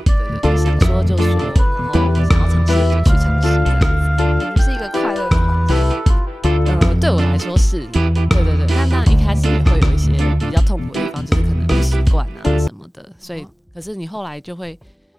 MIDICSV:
0, 0, Header, 1, 7, 480
1, 0, Start_track
1, 0, Tempo, 750939
1, 40, Time_signature, 4, 2, 24, 8
1, 8103, End_track
2, 0, Start_track
2, 0, Title_t, "Melodica"
2, 0, Program_c, 0, 22
2, 54, Note_on_c, 0, 74, 97
2, 271, Note_off_c, 0, 74, 0
2, 297, Note_on_c, 0, 74, 82
2, 535, Note_off_c, 0, 74, 0
2, 537, Note_on_c, 0, 76, 86
2, 641, Note_off_c, 0, 76, 0
2, 770, Note_on_c, 0, 74, 94
2, 988, Note_off_c, 0, 74, 0
2, 1012, Note_on_c, 0, 71, 94
2, 1247, Note_off_c, 0, 71, 0
2, 1257, Note_on_c, 0, 71, 89
2, 1392, Note_off_c, 0, 71, 0
2, 1400, Note_on_c, 0, 74, 93
2, 1738, Note_on_c, 0, 76, 96
2, 1739, Note_off_c, 0, 74, 0
2, 1952, Note_off_c, 0, 76, 0
2, 1974, Note_on_c, 0, 77, 110
2, 2448, Note_off_c, 0, 77, 0
2, 2457, Note_on_c, 0, 77, 108
2, 2902, Note_off_c, 0, 77, 0
2, 2932, Note_on_c, 0, 79, 102
2, 3172, Note_off_c, 0, 79, 0
2, 3172, Note_on_c, 0, 74, 94
2, 3307, Note_on_c, 0, 71, 100
2, 3309, Note_off_c, 0, 74, 0
2, 3651, Note_on_c, 0, 69, 90
2, 3653, Note_off_c, 0, 71, 0
2, 3891, Note_off_c, 0, 69, 0
2, 3891, Note_on_c, 0, 65, 91
2, 3996, Note_off_c, 0, 65, 0
2, 8103, End_track
3, 0, Start_track
3, 0, Title_t, "Synth stab"
3, 0, Program_c, 1, 62
3, 276, Note_on_c, 1, 62, 92
3, 279, Note_on_c, 1, 65, 83
3, 285, Note_on_c, 1, 69, 109
3, 432, Note_off_c, 1, 62, 0
3, 434, Note_off_c, 1, 65, 0
3, 437, Note_off_c, 1, 69, 0
3, 757, Note_on_c, 1, 62, 97
3, 760, Note_on_c, 1, 65, 84
3, 764, Note_on_c, 1, 69, 105
3, 913, Note_off_c, 1, 62, 0
3, 914, Note_off_c, 1, 65, 0
3, 917, Note_off_c, 1, 69, 0
3, 1238, Note_on_c, 1, 64, 88
3, 1242, Note_on_c, 1, 67, 82
3, 1246, Note_on_c, 1, 71, 104
3, 1372, Note_off_c, 1, 71, 0
3, 1374, Note_off_c, 1, 67, 0
3, 1380, Note_on_c, 1, 71, 46
3, 1381, Note_on_c, 1, 67, 42
3, 1393, Note_off_c, 1, 64, 0
3, 1420, Note_off_c, 1, 67, 0
3, 1420, Note_off_c, 1, 71, 0
3, 1716, Note_on_c, 1, 64, 91
3, 1720, Note_on_c, 1, 67, 84
3, 1724, Note_on_c, 1, 71, 101
3, 1872, Note_off_c, 1, 64, 0
3, 1874, Note_off_c, 1, 67, 0
3, 1876, Note_off_c, 1, 71, 0
3, 2195, Note_on_c, 1, 62, 96
3, 2199, Note_on_c, 1, 65, 85
3, 2203, Note_on_c, 1, 69, 101
3, 2351, Note_off_c, 1, 62, 0
3, 2353, Note_off_c, 1, 65, 0
3, 2356, Note_off_c, 1, 69, 0
3, 2675, Note_on_c, 1, 62, 96
3, 2680, Note_on_c, 1, 65, 86
3, 2682, Note_on_c, 1, 69, 107
3, 2831, Note_off_c, 1, 62, 0
3, 2834, Note_off_c, 1, 65, 0
3, 2835, Note_off_c, 1, 69, 0
3, 3155, Note_on_c, 1, 64, 93
3, 3160, Note_on_c, 1, 67, 82
3, 3162, Note_on_c, 1, 71, 107
3, 3294, Note_off_c, 1, 67, 0
3, 3294, Note_off_c, 1, 71, 0
3, 3301, Note_on_c, 1, 67, 42
3, 3302, Note_on_c, 1, 71, 44
3, 3311, Note_off_c, 1, 64, 0
3, 3340, Note_off_c, 1, 67, 0
3, 3340, Note_off_c, 1, 71, 0
3, 3638, Note_on_c, 1, 64, 90
3, 3642, Note_on_c, 1, 67, 82
3, 3647, Note_on_c, 1, 71, 109
3, 3792, Note_off_c, 1, 64, 0
3, 3795, Note_off_c, 1, 67, 0
3, 3797, Note_off_c, 1, 71, 0
3, 4117, Note_on_c, 1, 62, 92
3, 4120, Note_on_c, 1, 65, 90
3, 4125, Note_on_c, 1, 69, 106
3, 4272, Note_off_c, 1, 62, 0
3, 4274, Note_off_c, 1, 65, 0
3, 4276, Note_off_c, 1, 69, 0
3, 7956, Note_on_c, 1, 62, 91
3, 7961, Note_on_c, 1, 65, 83
3, 7964, Note_on_c, 1, 69, 100
3, 8103, Note_off_c, 1, 62, 0
3, 8103, Note_off_c, 1, 65, 0
3, 8103, Note_off_c, 1, 69, 0
3, 8103, End_track
4, 0, Start_track
4, 0, Title_t, "Clean electric guitar"
4, 0, Program_c, 2, 27
4, 278, Note_on_c, 2, 62, 86
4, 282, Note_on_c, 2, 65, 87
4, 287, Note_on_c, 2, 69, 86
4, 353, Note_off_c, 2, 62, 0
4, 356, Note_off_c, 2, 65, 0
4, 358, Note_off_c, 2, 69, 0
4, 416, Note_on_c, 2, 69, 66
4, 425, Note_on_c, 2, 65, 57
4, 427, Note_on_c, 2, 62, 53
4, 459, Note_off_c, 2, 69, 0
4, 464, Note_off_c, 2, 65, 0
4, 465, Note_off_c, 2, 62, 0
4, 757, Note_on_c, 2, 62, 73
4, 764, Note_on_c, 2, 65, 77
4, 767, Note_on_c, 2, 69, 74
4, 833, Note_off_c, 2, 62, 0
4, 836, Note_off_c, 2, 65, 0
4, 838, Note_off_c, 2, 69, 0
4, 898, Note_on_c, 2, 69, 61
4, 903, Note_on_c, 2, 65, 54
4, 908, Note_on_c, 2, 62, 51
4, 940, Note_off_c, 2, 69, 0
4, 943, Note_off_c, 2, 65, 0
4, 945, Note_off_c, 2, 62, 0
4, 1238, Note_on_c, 2, 64, 79
4, 1244, Note_on_c, 2, 67, 86
4, 1249, Note_on_c, 2, 71, 84
4, 1313, Note_off_c, 2, 64, 0
4, 1316, Note_off_c, 2, 67, 0
4, 1319, Note_off_c, 2, 71, 0
4, 1378, Note_on_c, 2, 71, 53
4, 1385, Note_on_c, 2, 67, 53
4, 1390, Note_on_c, 2, 64, 45
4, 1421, Note_off_c, 2, 71, 0
4, 1424, Note_off_c, 2, 67, 0
4, 1426, Note_off_c, 2, 64, 0
4, 1717, Note_on_c, 2, 64, 81
4, 1723, Note_on_c, 2, 67, 84
4, 1727, Note_on_c, 2, 71, 80
4, 1793, Note_off_c, 2, 64, 0
4, 1795, Note_off_c, 2, 67, 0
4, 1798, Note_off_c, 2, 71, 0
4, 1856, Note_on_c, 2, 71, 74
4, 1864, Note_on_c, 2, 67, 58
4, 1868, Note_on_c, 2, 64, 59
4, 1899, Note_off_c, 2, 71, 0
4, 1903, Note_off_c, 2, 67, 0
4, 1905, Note_off_c, 2, 64, 0
4, 2200, Note_on_c, 2, 62, 82
4, 2205, Note_on_c, 2, 65, 74
4, 2211, Note_on_c, 2, 69, 84
4, 2274, Note_off_c, 2, 62, 0
4, 2277, Note_off_c, 2, 65, 0
4, 2279, Note_off_c, 2, 69, 0
4, 2335, Note_on_c, 2, 69, 60
4, 2342, Note_on_c, 2, 65, 54
4, 2346, Note_on_c, 2, 62, 53
4, 2378, Note_off_c, 2, 69, 0
4, 2382, Note_off_c, 2, 65, 0
4, 2384, Note_off_c, 2, 62, 0
4, 2672, Note_on_c, 2, 62, 79
4, 2679, Note_on_c, 2, 65, 77
4, 2681, Note_on_c, 2, 69, 84
4, 2750, Note_off_c, 2, 62, 0
4, 2753, Note_off_c, 2, 65, 0
4, 2754, Note_off_c, 2, 69, 0
4, 2817, Note_on_c, 2, 69, 58
4, 2824, Note_on_c, 2, 65, 52
4, 2828, Note_on_c, 2, 62, 50
4, 2859, Note_off_c, 2, 69, 0
4, 2863, Note_off_c, 2, 65, 0
4, 2865, Note_off_c, 2, 62, 0
4, 3159, Note_on_c, 2, 64, 75
4, 3165, Note_on_c, 2, 67, 80
4, 3170, Note_on_c, 2, 71, 84
4, 3233, Note_off_c, 2, 64, 0
4, 3236, Note_off_c, 2, 67, 0
4, 3239, Note_off_c, 2, 71, 0
4, 3639, Note_on_c, 2, 64, 79
4, 3642, Note_on_c, 2, 67, 84
4, 3647, Note_on_c, 2, 71, 90
4, 3713, Note_off_c, 2, 64, 0
4, 3715, Note_off_c, 2, 67, 0
4, 3717, Note_off_c, 2, 71, 0
4, 3774, Note_on_c, 2, 71, 65
4, 3779, Note_on_c, 2, 67, 60
4, 3782, Note_on_c, 2, 64, 53
4, 3818, Note_off_c, 2, 71, 0
4, 3820, Note_off_c, 2, 67, 0
4, 3822, Note_off_c, 2, 64, 0
4, 4115, Note_on_c, 2, 62, 81
4, 4122, Note_on_c, 2, 65, 94
4, 4125, Note_on_c, 2, 69, 95
4, 4191, Note_off_c, 2, 62, 0
4, 4194, Note_off_c, 2, 65, 0
4, 4196, Note_off_c, 2, 69, 0
4, 4254, Note_on_c, 2, 69, 58
4, 4258, Note_on_c, 2, 65, 54
4, 4263, Note_on_c, 2, 62, 52
4, 4298, Note_off_c, 2, 69, 0
4, 4300, Note_off_c, 2, 65, 0
4, 4302, Note_off_c, 2, 62, 0
4, 4593, Note_on_c, 2, 62, 86
4, 4599, Note_on_c, 2, 65, 79
4, 4603, Note_on_c, 2, 69, 84
4, 4670, Note_off_c, 2, 62, 0
4, 4673, Note_off_c, 2, 65, 0
4, 4675, Note_off_c, 2, 69, 0
4, 4737, Note_on_c, 2, 69, 64
4, 4744, Note_on_c, 2, 65, 51
4, 4747, Note_on_c, 2, 62, 52
4, 4779, Note_off_c, 2, 69, 0
4, 4782, Note_off_c, 2, 65, 0
4, 4784, Note_off_c, 2, 62, 0
4, 5077, Note_on_c, 2, 64, 80
4, 5085, Note_on_c, 2, 67, 92
4, 5087, Note_on_c, 2, 71, 94
4, 5152, Note_off_c, 2, 64, 0
4, 5156, Note_off_c, 2, 67, 0
4, 5157, Note_off_c, 2, 71, 0
4, 5215, Note_on_c, 2, 71, 59
4, 5220, Note_on_c, 2, 67, 57
4, 5225, Note_on_c, 2, 64, 50
4, 5258, Note_off_c, 2, 71, 0
4, 5261, Note_off_c, 2, 67, 0
4, 5263, Note_off_c, 2, 64, 0
4, 5557, Note_on_c, 2, 64, 85
4, 5565, Note_on_c, 2, 67, 85
4, 5568, Note_on_c, 2, 71, 99
4, 5632, Note_off_c, 2, 64, 0
4, 5636, Note_off_c, 2, 67, 0
4, 5638, Note_off_c, 2, 71, 0
4, 5693, Note_on_c, 2, 71, 69
4, 5699, Note_on_c, 2, 67, 65
4, 5702, Note_on_c, 2, 64, 56
4, 5737, Note_off_c, 2, 71, 0
4, 5740, Note_off_c, 2, 67, 0
4, 5742, Note_off_c, 2, 64, 0
4, 6032, Note_on_c, 2, 62, 89
4, 6037, Note_on_c, 2, 65, 95
4, 6042, Note_on_c, 2, 69, 103
4, 6110, Note_off_c, 2, 62, 0
4, 6112, Note_off_c, 2, 65, 0
4, 6115, Note_off_c, 2, 69, 0
4, 6173, Note_on_c, 2, 69, 68
4, 6180, Note_on_c, 2, 65, 54
4, 6186, Note_on_c, 2, 62, 59
4, 6217, Note_off_c, 2, 69, 0
4, 6221, Note_off_c, 2, 65, 0
4, 6224, Note_off_c, 2, 62, 0
4, 6514, Note_on_c, 2, 62, 76
4, 6519, Note_on_c, 2, 65, 86
4, 6526, Note_on_c, 2, 69, 85
4, 6591, Note_off_c, 2, 62, 0
4, 6593, Note_off_c, 2, 65, 0
4, 6596, Note_off_c, 2, 69, 0
4, 6655, Note_on_c, 2, 69, 60
4, 6663, Note_on_c, 2, 65, 58
4, 6666, Note_on_c, 2, 62, 51
4, 6698, Note_off_c, 2, 69, 0
4, 6702, Note_off_c, 2, 65, 0
4, 6704, Note_off_c, 2, 62, 0
4, 7001, Note_on_c, 2, 64, 83
4, 7005, Note_on_c, 2, 67, 88
4, 7010, Note_on_c, 2, 71, 98
4, 7074, Note_off_c, 2, 64, 0
4, 7076, Note_off_c, 2, 67, 0
4, 7078, Note_off_c, 2, 71, 0
4, 7476, Note_on_c, 2, 64, 78
4, 7482, Note_on_c, 2, 67, 84
4, 7485, Note_on_c, 2, 71, 93
4, 7552, Note_off_c, 2, 64, 0
4, 7555, Note_off_c, 2, 67, 0
4, 7556, Note_off_c, 2, 71, 0
4, 7619, Note_on_c, 2, 71, 67
4, 7625, Note_on_c, 2, 67, 65
4, 7628, Note_on_c, 2, 64, 63
4, 7660, Note_off_c, 2, 71, 0
4, 7663, Note_off_c, 2, 67, 0
4, 7665, Note_off_c, 2, 64, 0
4, 7957, Note_on_c, 2, 62, 67
4, 7963, Note_on_c, 2, 65, 73
4, 7970, Note_on_c, 2, 69, 80
4, 8032, Note_off_c, 2, 62, 0
4, 8035, Note_off_c, 2, 65, 0
4, 8039, Note_off_c, 2, 69, 0
4, 8103, End_track
5, 0, Start_track
5, 0, Title_t, "Tonewheel organ"
5, 0, Program_c, 3, 16
5, 187, Note_on_c, 3, 45, 58
5, 188, Note_on_c, 3, 38, 59
5, 242, Note_off_c, 3, 45, 0
5, 243, Note_off_c, 3, 38, 0
5, 283, Note_on_c, 3, 57, 72
5, 288, Note_on_c, 3, 62, 68
5, 289, Note_on_c, 3, 65, 84
5, 363, Note_off_c, 3, 57, 0
5, 366, Note_off_c, 3, 62, 0
5, 366, Note_off_c, 3, 65, 0
5, 667, Note_on_c, 3, 38, 57
5, 668, Note_on_c, 3, 45, 57
5, 722, Note_off_c, 3, 38, 0
5, 722, Note_off_c, 3, 45, 0
5, 761, Note_on_c, 3, 57, 72
5, 764, Note_on_c, 3, 62, 65
5, 766, Note_on_c, 3, 65, 80
5, 842, Note_off_c, 3, 57, 0
5, 844, Note_off_c, 3, 62, 0
5, 845, Note_off_c, 3, 65, 0
5, 904, Note_on_c, 3, 38, 57
5, 904, Note_on_c, 3, 45, 57
5, 960, Note_off_c, 3, 38, 0
5, 960, Note_off_c, 3, 45, 0
5, 1143, Note_on_c, 3, 40, 57
5, 1143, Note_on_c, 3, 47, 59
5, 1200, Note_off_c, 3, 40, 0
5, 1200, Note_off_c, 3, 47, 0
5, 1242, Note_on_c, 3, 55, 67
5, 1244, Note_on_c, 3, 64, 77
5, 1245, Note_on_c, 3, 59, 66
5, 1322, Note_off_c, 3, 55, 0
5, 1324, Note_off_c, 3, 59, 0
5, 1324, Note_off_c, 3, 64, 0
5, 1382, Note_on_c, 3, 40, 55
5, 1383, Note_on_c, 3, 47, 55
5, 1439, Note_off_c, 3, 40, 0
5, 1439, Note_off_c, 3, 47, 0
5, 1622, Note_on_c, 3, 47, 54
5, 1623, Note_on_c, 3, 40, 56
5, 1679, Note_off_c, 3, 40, 0
5, 1679, Note_off_c, 3, 47, 0
5, 1717, Note_on_c, 3, 55, 76
5, 1717, Note_on_c, 3, 59, 67
5, 1720, Note_on_c, 3, 64, 81
5, 1800, Note_off_c, 3, 55, 0
5, 1800, Note_off_c, 3, 59, 0
5, 1802, Note_off_c, 3, 64, 0
5, 2098, Note_on_c, 3, 38, 58
5, 2098, Note_on_c, 3, 45, 56
5, 2157, Note_off_c, 3, 38, 0
5, 2157, Note_off_c, 3, 45, 0
5, 5938, Note_on_c, 3, 38, 58
5, 5940, Note_on_c, 3, 45, 55
5, 5996, Note_off_c, 3, 38, 0
5, 5997, Note_off_c, 3, 45, 0
5, 6035, Note_on_c, 3, 57, 77
5, 6036, Note_on_c, 3, 62, 66
5, 6039, Note_on_c, 3, 65, 80
5, 6118, Note_off_c, 3, 57, 0
5, 6119, Note_off_c, 3, 62, 0
5, 6120, Note_off_c, 3, 65, 0
5, 6416, Note_on_c, 3, 38, 59
5, 6417, Note_on_c, 3, 45, 56
5, 6475, Note_off_c, 3, 38, 0
5, 6476, Note_off_c, 3, 45, 0
5, 6517, Note_on_c, 3, 57, 75
5, 6518, Note_on_c, 3, 62, 67
5, 6520, Note_on_c, 3, 65, 84
5, 6599, Note_off_c, 3, 57, 0
5, 6600, Note_off_c, 3, 62, 0
5, 6601, Note_off_c, 3, 65, 0
5, 6656, Note_on_c, 3, 38, 59
5, 6657, Note_on_c, 3, 45, 55
5, 6715, Note_off_c, 3, 38, 0
5, 6716, Note_off_c, 3, 45, 0
5, 6897, Note_on_c, 3, 47, 55
5, 6898, Note_on_c, 3, 40, 59
5, 6956, Note_off_c, 3, 40, 0
5, 6956, Note_off_c, 3, 47, 0
5, 6992, Note_on_c, 3, 55, 64
5, 6995, Note_on_c, 3, 59, 59
5, 6997, Note_on_c, 3, 64, 75
5, 7077, Note_off_c, 3, 55, 0
5, 7078, Note_off_c, 3, 59, 0
5, 7079, Note_off_c, 3, 64, 0
5, 7134, Note_on_c, 3, 47, 55
5, 7137, Note_on_c, 3, 40, 54
5, 7195, Note_off_c, 3, 47, 0
5, 7196, Note_off_c, 3, 40, 0
5, 7374, Note_on_c, 3, 47, 54
5, 7376, Note_on_c, 3, 40, 55
5, 7435, Note_off_c, 3, 40, 0
5, 7435, Note_off_c, 3, 47, 0
5, 7476, Note_on_c, 3, 55, 70
5, 7477, Note_on_c, 3, 59, 65
5, 7479, Note_on_c, 3, 64, 77
5, 7559, Note_off_c, 3, 55, 0
5, 7559, Note_off_c, 3, 59, 0
5, 7560, Note_off_c, 3, 64, 0
5, 8103, End_track
6, 0, Start_track
6, 0, Title_t, "Fingered electric bass"
6, 0, Program_c, 4, 33
6, 283, Note_on_c, 4, 38, 92
6, 505, Note_off_c, 4, 38, 0
6, 522, Note_on_c, 4, 41, 82
6, 876, Note_off_c, 4, 41, 0
6, 1244, Note_on_c, 4, 40, 90
6, 1465, Note_off_c, 4, 40, 0
6, 1480, Note_on_c, 4, 40, 79
6, 1934, Note_off_c, 4, 40, 0
6, 1959, Note_on_c, 4, 38, 102
6, 2313, Note_off_c, 4, 38, 0
6, 2339, Note_on_c, 4, 36, 84
6, 2432, Note_off_c, 4, 36, 0
6, 2440, Note_on_c, 4, 38, 83
6, 2794, Note_off_c, 4, 38, 0
6, 3399, Note_on_c, 4, 40, 93
6, 3622, Note_off_c, 4, 40, 0
6, 3638, Note_on_c, 4, 36, 95
6, 3769, Note_off_c, 4, 36, 0
6, 4117, Note_on_c, 4, 38, 93
6, 4341, Note_off_c, 4, 38, 0
6, 4358, Note_on_c, 4, 41, 86
6, 4712, Note_off_c, 4, 41, 0
6, 5083, Note_on_c, 4, 40, 91
6, 5304, Note_off_c, 4, 40, 0
6, 5315, Note_on_c, 4, 40, 81
6, 5771, Note_off_c, 4, 40, 0
6, 5797, Note_on_c, 4, 38, 101
6, 6152, Note_off_c, 4, 38, 0
6, 6179, Note_on_c, 4, 36, 88
6, 6272, Note_off_c, 4, 36, 0
6, 6277, Note_on_c, 4, 38, 85
6, 6632, Note_off_c, 4, 38, 0
6, 7239, Note_on_c, 4, 40, 81
6, 7462, Note_off_c, 4, 40, 0
6, 7486, Note_on_c, 4, 36, 93
6, 7706, Note_off_c, 4, 36, 0
6, 7967, Note_on_c, 4, 38, 86
6, 8103, Note_off_c, 4, 38, 0
6, 8103, End_track
7, 0, Start_track
7, 0, Title_t, "Drums"
7, 41, Note_on_c, 9, 36, 105
7, 41, Note_on_c, 9, 42, 89
7, 105, Note_off_c, 9, 36, 0
7, 105, Note_off_c, 9, 42, 0
7, 276, Note_on_c, 9, 42, 68
7, 340, Note_off_c, 9, 42, 0
7, 421, Note_on_c, 9, 42, 52
7, 485, Note_off_c, 9, 42, 0
7, 518, Note_on_c, 9, 36, 104
7, 520, Note_on_c, 9, 42, 72
7, 526, Note_on_c, 9, 37, 109
7, 582, Note_off_c, 9, 36, 0
7, 583, Note_off_c, 9, 42, 0
7, 590, Note_off_c, 9, 37, 0
7, 752, Note_on_c, 9, 42, 69
7, 815, Note_off_c, 9, 42, 0
7, 891, Note_on_c, 9, 42, 51
7, 955, Note_off_c, 9, 42, 0
7, 995, Note_on_c, 9, 42, 76
7, 996, Note_on_c, 9, 36, 108
7, 1059, Note_off_c, 9, 42, 0
7, 1060, Note_off_c, 9, 36, 0
7, 1236, Note_on_c, 9, 42, 73
7, 1300, Note_off_c, 9, 42, 0
7, 1375, Note_on_c, 9, 42, 56
7, 1439, Note_off_c, 9, 42, 0
7, 1473, Note_on_c, 9, 37, 107
7, 1473, Note_on_c, 9, 42, 84
7, 1475, Note_on_c, 9, 36, 106
7, 1537, Note_off_c, 9, 37, 0
7, 1537, Note_off_c, 9, 42, 0
7, 1539, Note_off_c, 9, 36, 0
7, 1712, Note_on_c, 9, 46, 67
7, 1776, Note_off_c, 9, 46, 0
7, 1854, Note_on_c, 9, 42, 46
7, 1918, Note_off_c, 9, 42, 0
7, 1953, Note_on_c, 9, 42, 88
7, 1956, Note_on_c, 9, 36, 107
7, 2017, Note_off_c, 9, 42, 0
7, 2019, Note_off_c, 9, 36, 0
7, 2190, Note_on_c, 9, 42, 69
7, 2254, Note_off_c, 9, 42, 0
7, 2340, Note_on_c, 9, 42, 49
7, 2404, Note_off_c, 9, 42, 0
7, 2436, Note_on_c, 9, 36, 106
7, 2439, Note_on_c, 9, 42, 73
7, 2445, Note_on_c, 9, 37, 112
7, 2500, Note_off_c, 9, 36, 0
7, 2502, Note_off_c, 9, 42, 0
7, 2509, Note_off_c, 9, 37, 0
7, 2675, Note_on_c, 9, 42, 66
7, 2739, Note_off_c, 9, 42, 0
7, 2814, Note_on_c, 9, 42, 53
7, 2878, Note_off_c, 9, 42, 0
7, 2916, Note_on_c, 9, 36, 102
7, 2922, Note_on_c, 9, 42, 77
7, 2980, Note_off_c, 9, 36, 0
7, 2986, Note_off_c, 9, 42, 0
7, 3158, Note_on_c, 9, 42, 76
7, 3222, Note_off_c, 9, 42, 0
7, 3298, Note_on_c, 9, 42, 53
7, 3362, Note_off_c, 9, 42, 0
7, 3395, Note_on_c, 9, 36, 106
7, 3398, Note_on_c, 9, 37, 103
7, 3398, Note_on_c, 9, 42, 86
7, 3459, Note_off_c, 9, 36, 0
7, 3462, Note_off_c, 9, 37, 0
7, 3462, Note_off_c, 9, 42, 0
7, 3634, Note_on_c, 9, 46, 69
7, 3698, Note_off_c, 9, 46, 0
7, 3777, Note_on_c, 9, 42, 46
7, 3841, Note_off_c, 9, 42, 0
7, 3875, Note_on_c, 9, 36, 109
7, 3876, Note_on_c, 9, 42, 90
7, 3939, Note_off_c, 9, 36, 0
7, 3940, Note_off_c, 9, 42, 0
7, 4114, Note_on_c, 9, 42, 70
7, 4178, Note_off_c, 9, 42, 0
7, 4259, Note_on_c, 9, 42, 52
7, 4323, Note_off_c, 9, 42, 0
7, 4355, Note_on_c, 9, 36, 103
7, 4356, Note_on_c, 9, 42, 73
7, 4362, Note_on_c, 9, 37, 108
7, 4419, Note_off_c, 9, 36, 0
7, 4420, Note_off_c, 9, 42, 0
7, 4426, Note_off_c, 9, 37, 0
7, 4591, Note_on_c, 9, 42, 64
7, 4655, Note_off_c, 9, 42, 0
7, 4728, Note_on_c, 9, 42, 53
7, 4792, Note_off_c, 9, 42, 0
7, 4834, Note_on_c, 9, 36, 107
7, 4838, Note_on_c, 9, 42, 78
7, 4898, Note_off_c, 9, 36, 0
7, 4902, Note_off_c, 9, 42, 0
7, 5073, Note_on_c, 9, 42, 74
7, 5136, Note_off_c, 9, 42, 0
7, 5212, Note_on_c, 9, 42, 53
7, 5276, Note_off_c, 9, 42, 0
7, 5311, Note_on_c, 9, 37, 109
7, 5311, Note_on_c, 9, 42, 85
7, 5313, Note_on_c, 9, 36, 104
7, 5375, Note_off_c, 9, 37, 0
7, 5375, Note_off_c, 9, 42, 0
7, 5377, Note_off_c, 9, 36, 0
7, 5551, Note_on_c, 9, 46, 68
7, 5615, Note_off_c, 9, 46, 0
7, 5692, Note_on_c, 9, 42, 44
7, 5756, Note_off_c, 9, 42, 0
7, 5793, Note_on_c, 9, 42, 90
7, 5795, Note_on_c, 9, 36, 112
7, 5856, Note_off_c, 9, 42, 0
7, 5859, Note_off_c, 9, 36, 0
7, 6031, Note_on_c, 9, 42, 71
7, 6095, Note_off_c, 9, 42, 0
7, 6176, Note_on_c, 9, 36, 87
7, 6179, Note_on_c, 9, 42, 51
7, 6182, Note_on_c, 9, 37, 70
7, 6240, Note_off_c, 9, 36, 0
7, 6243, Note_off_c, 9, 42, 0
7, 6245, Note_off_c, 9, 37, 0
7, 6274, Note_on_c, 9, 42, 71
7, 6275, Note_on_c, 9, 36, 100
7, 6280, Note_on_c, 9, 37, 109
7, 6338, Note_off_c, 9, 36, 0
7, 6338, Note_off_c, 9, 42, 0
7, 6344, Note_off_c, 9, 37, 0
7, 6511, Note_on_c, 9, 42, 64
7, 6575, Note_off_c, 9, 42, 0
7, 6650, Note_on_c, 9, 42, 50
7, 6714, Note_off_c, 9, 42, 0
7, 6755, Note_on_c, 9, 36, 107
7, 6757, Note_on_c, 9, 42, 78
7, 6819, Note_off_c, 9, 36, 0
7, 6821, Note_off_c, 9, 42, 0
7, 6995, Note_on_c, 9, 42, 70
7, 7059, Note_off_c, 9, 42, 0
7, 7134, Note_on_c, 9, 42, 53
7, 7198, Note_off_c, 9, 42, 0
7, 7235, Note_on_c, 9, 36, 110
7, 7236, Note_on_c, 9, 37, 108
7, 7236, Note_on_c, 9, 42, 85
7, 7299, Note_off_c, 9, 36, 0
7, 7300, Note_off_c, 9, 37, 0
7, 7300, Note_off_c, 9, 42, 0
7, 7473, Note_on_c, 9, 46, 68
7, 7475, Note_on_c, 9, 37, 66
7, 7537, Note_off_c, 9, 46, 0
7, 7539, Note_off_c, 9, 37, 0
7, 7615, Note_on_c, 9, 42, 44
7, 7679, Note_off_c, 9, 42, 0
7, 7713, Note_on_c, 9, 42, 80
7, 7716, Note_on_c, 9, 36, 100
7, 7777, Note_off_c, 9, 42, 0
7, 7780, Note_off_c, 9, 36, 0
7, 7956, Note_on_c, 9, 42, 64
7, 8020, Note_off_c, 9, 42, 0
7, 8103, End_track
0, 0, End_of_file